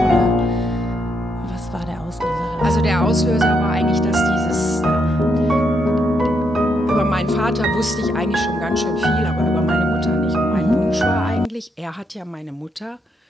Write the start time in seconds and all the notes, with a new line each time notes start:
Already playing: G#1 G#3 B3 D#4 F#4 F#5 G#5
0.09 A#1 F3 A#3 D4 F4 F5
2.20 B4 B5
2.59 D#2 A#4 A#5
3.00 F#3 A#3 D#4
3.41 F#5 F#6
3.80 F#3 A#3 D#4
4.14 F5 F6
4.50 F#3 A#3 D#4
4.84 D#2 D#5 D#6
5.19 G#3 B3 D#4
5.50 C#5 C#6
5.85 G#3 B3 D#4
6.20 B4 B5
6.55 G#3 B3 D#4 D#5 D#6
6.89 D2 D5 D6
7.28 G#3 A#3 F4
7.64 A#5 A#6
8.02 G#3 A#3 F4
8.34 G#5 G#6
8.70 G#3 A#3 F4
9.03 D#2 F#5 F#6
9.38 F#3 A#3 D#4
9.69 F5 F6
10.04 F#3 A#3 D#4
10.35 D#5 D#6
10.69 F#3 A#3 D#4
11.01 F#2 F#5 F#6
11.36 F#3 A#3 D#4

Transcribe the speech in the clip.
Oder was war der Auslöser dafür? Also der Auslöser war eigentlich, dass dieses, ähm, über meinen Vater wusste ich eigentlich schon ganz schön viel, aber über meine Mutter nicht. Und mein mhm. Wunsch war eigentlich, er hat ja meine Mutter